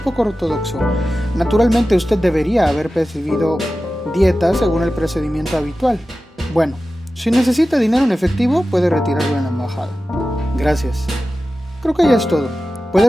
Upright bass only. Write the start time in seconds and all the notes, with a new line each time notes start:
Already playing: G1
0.47 A1
0.79 B1
2.65 E2
4.21 E2
4.51 A1
6.09 muted upright bass stroke
6.39 E2
7.95 muted upright bass stroke
8.26 G2
10.13 C2
12.03 F2
12.97 F#2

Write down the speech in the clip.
poco ortodoxo. Naturalmente usted debería haber percibido dieta según el procedimiento habitual. Bueno, si necesita dinero en efectivo, puede retirarlo en la embajada. Gracias. Creo que ya es todo. Puede